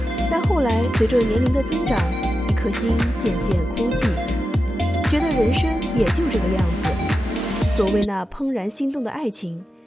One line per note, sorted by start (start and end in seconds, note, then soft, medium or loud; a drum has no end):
0.00 0.15 G3 loud
0.00 0.15 A#3 medium
0.00 0.15 C4 medium
0.00 0.15 D#4 medium
0.00 7.58 D#4 medium
0.00 0.16 F4 loud
0.00 7.58 G4 medium
0.00 7.58 A#4 medium
0.00 3.22 C5 medium
0.00 7.63 C5 medium
0.00 7.63 C6 medium
0.07 0.16 F5 medium
0.17 0.29 A#1 loud
0.17 0.80 G3 medium
0.17 0.80 A#3 medium
0.17 0.80 C4 medium
0.17 0.81 D#4 medium
0.17 0.81 F4 medium
0.17 0.33 F5 medium
0.17 closed hi-hat medium
0.17 open hi-hat medium
0.17 high conga medium
0.44 kick loud
0.44 closed hi-hat medium
0.58 high conga medium
0.69 0.90 F2 medium
0.69 open hi-hat medium
0.69 open hi-hat loud
0.83 1.05 G3 medium
0.83 1.05 A#3 medium
0.83 1.05 C4 medium
0.83 1.05 D#4 medium
0.83 1.05 F4 medium
0.83 closed hi-hat soft
0.95 1.06 F2 medium
0.95 kick loud
0.95 snare loud
0.95 clap loud
0.95 closed hi-hat medium
0.95 high conga medium
1.08 1.69 G3 medium
1.08 1.69 A#3 medium
1.08 1.69 C4 medium
1.08 1.69 D#4 medium
1.08 1.70 F4 medium
1.08 low conga medium
1.21 1.32 F1 loud
1.21 closed hi-hat medium
1.21 open hi-hat medium
1.35 1.44 F2 medium
1.35 high conga medium
1.46 1.81 F1 loud
1.46 kick loud
1.46 closed hi-hat medium
1.71 1.90 G3 medium
1.71 1.91 A#3 medium
1.71 1.91 C4 medium
1.71 1.91 D#4 medium
1.71 1.91 F4 medium
1.71 closed hi-hat medium
1.71 open hi-hat loud
1.71 high conga medium
1.86 1.95 F1 loud
1.86 2.09 G5 medium
1.86 low conga medium
1.97 2.20 G3 loud
1.97 2.20 A#3 medium
1.97 2.20 C4 medium
1.97 2.21 D#4 medium
1.97 2.21 F4 loud
1.97 kick loud
1.97 snare loud
1.97 clap loud
1.97 closed hi-hat medium
2.12 2.19 G5 medium
2.12 closed hi-hat soft
2.22 2.50 A#1 loud
2.22 2.85 G3 medium
2.22 2.85 A#3 medium
2.22 2.85 C4 medium
2.22 2.86 D#4 medium
2.22 2.86 F4 medium
2.22 2.32 G5 medium
2.22 closed hi-hat medium
2.22 open hi-hat medium
2.22 high conga medium
2.49 2.83 C2 medium
2.49 kick loud
2.49 closed hi-hat medium
2.64 high conga medium
2.74 clap medium
2.74 closed hi-hat medium
2.74 open hi-hat loud
2.88 2.98 D2 loud
2.88 3.10 G3 medium
2.88 3.10 A#3 medium
2.88 3.10 C4 medium
2.88 3.10 D#4 medium
2.88 3.10 F4 medium
2.88 snare soft
2.88 low conga medium
3.00 3.11 A#1 loud
3.00 kick loud
3.00 snare loud
3.00 clap loud
3.00 closed hi-hat medium
3.00 high conga medium
3.13 3.74 G3 medium
3.13 3.74 A#3 medium
3.13 3.74 C4 medium
3.13 3.75 D#4 medium
3.13 3.75 F4 medium
3.13 closed hi-hat soft
3.26 3.37 F1 loud
3.26 7.58 D5 medium
3.26 closed hi-hat medium
3.26 open hi-hat medium
3.40 3.49 F1 medium
3.40 snare soft
3.40 high conga medium
3.51 3.86 F1 loud
3.51 kick loud
3.51 closed hi-hat medium
3.51 riser medium
3.76 3.96 G3 medium
3.76 3.96 A#3 medium
3.76 3.96 C4 medium
3.76 3.96 D#4 medium
3.76 3.96 F4 medium
3.76 closed hi-hat medium
3.76 open hi-hat loud
3.76 high conga medium
3.91 4.00 F1 loud
3.91 4.14 C5 loud
3.91 low conga medium
4.02 4.25 G3 medium
4.02 4.25 A#3 medium
4.02 4.26 C4 medium
4.02 4.26 D#4 medium
4.02 4.26 F4 loud
4.02 kick loud
4.02 snare loud
4.02 clap loud
4.02 closed hi-hat medium
4.17 4.26 F5 medium
4.27 4.39 A#1 loud
4.27 4.90 G3 medium
4.27 4.90 A#3 medium
4.27 4.91 C4 medium
4.27 4.91 D#4 medium
4.27 4.91 F4 medium
4.27 closed hi-hat medium
4.27 open hi-hat medium
4.27 high conga medium
4.54 kick loud
4.54 closed hi-hat medium
4.68 high conga medium
4.79 5.00 F2 medium
4.79 4.89 F5 medium
4.79 open hi-hat loud
4.79 open hi-hat medium
4.94 5.15 G3 medium
4.94 5.15 A#3 medium
4.94 5.15 C4 medium
4.94 5.15 D#4 medium
4.94 5.16 F4 medium
4.94 5.01 F5 medium
4.94 closed hi-hat soft
5.05 5.16 F2 medium
5.05 kick loud
5.05 snare loud
5.05 clap loud
5.05 closed hi-hat medium
5.05 high conga medium
5.19 5.79 G3 medium
5.19 5.79 A#3 medium
5.19 5.79 C4 medium
5.19 5.80 D#4 medium
5.19 5.80 F4 medium
5.19 5.54 G5 loud
5.19 low conga medium
5.31 5.42 F1 medium
5.31 closed hi-hat medium
5.31 open hi-hat medium
5.45 5.54 F2 medium
5.45 high conga medium
5.56 5.91 F1 loud
5.56 5.71 G5 medium
5.56 kick loud
5.56 closed hi-hat medium
5.82 6.01 G3 medium
5.82 6.01 A#3 medium
5.82 6.01 C4 medium
5.82 6.01 D#4 medium
5.82 6.01 F4 loud
5.82 closed hi-hat medium
5.82 open hi-hat loud
5.82 high conga medium
5.97 6.05 F1 loud
5.97 low conga medium
6.07 6.30 G3 loud
6.07 6.31 A#3 medium
6.07 6.31 C4 medium
6.07 6.31 D#4 medium
6.07 6.31 F4 loud
6.07 kick loud
6.07 snare loud
6.07 clap loud
6.07 closed hi-hat medium
6.22 closed hi-hat soft
6.32 6.61 A#1 loud
6.32 6.95 G3 medium
6.32 6.95 A#3 medium
6.32 6.96 C4 medium
6.32 6.96 D#4 medium
6.32 6.96 F4 medium
6.32 closed hi-hat medium
6.32 open hi-hat medium
6.32 high conga medium
6.59 6.86 C2 loud
6.59 kick loud
6.59 closed hi-hat medium
6.73 high conga medium
6.85 7.26 F2 loud
6.85 6.94 G5 medium
6.85 kick medium
6.85 snare loud
6.85 clap medium
6.85 closed hi-hat medium
6.85 open hi-hat loud
6.85 low conga medium
6.99 7.20 G3 medium
6.99 7.20 A#3 medium
6.99 7.20 C4 medium
6.99 7.21 D#4 medium
6.99 7.21 F4 medium
6.99 7.06 G5 medium
6.99 low conga medium
7.10 kick loud
7.10 clap loud
7.10 closed hi-hat medium
7.10 high conga medium
7.24 7.57 F1 medium
7.24 7.60 G3 medium
7.24 7.60 A#3 medium
7.24 7.60 C4 medium
7.24 7.60 D#4 medium
7.24 7.61 F4 medium
7.36 snare medium
7.36 closed hi-hat medium
7.36 open hi-hat medium
7.43 snare medium
7.43 closed hi-hat medium
7.50 snare medium
7.50 closed hi-hat medium
7.50 high conga medium
7.56 snare medium
7.56 closed hi-hat medium
7.62 7.96 A#1 loud
7.62 8.07 D#4 medium
7.62 8.07 F4 medium
7.62 8.07 G#4 medium
7.62 8.07 C5 medium
7.62 8.07 D#5 medium
7.62 kick loud
7.62 closed hi-hat medium
7.62 tambourine medium
7.62 crash loud
7.76 tambourine soft
7.76 high conga medium
7.87 8.06 G#3 medium
7.87 8.06 A#3 medium
7.87 8.06 C4 medium
7.87 8.06 D#4 medium
7.87 8.06 F4 loud
7.87 closed hi-hat medium
7.87 open hi-hat loud
8.02 8.07 A#1 loud
8.02 tambourine medium